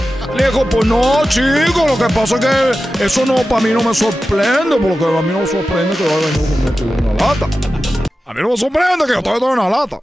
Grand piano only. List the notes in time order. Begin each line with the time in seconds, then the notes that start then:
Already playing: C5
0.29 C5
0.60 C5
0.93 C5
1.24 D#5
1.67 F5
1.99 D#5
2.30 D#5
2.63 F5
2.94 C#5
3.37 D#5
3.69 C#5
4.01 C#5
4.33 D#5
4.65 A#4
5.07 C5
5.39 A#4
5.71 C#5
6.03 D#5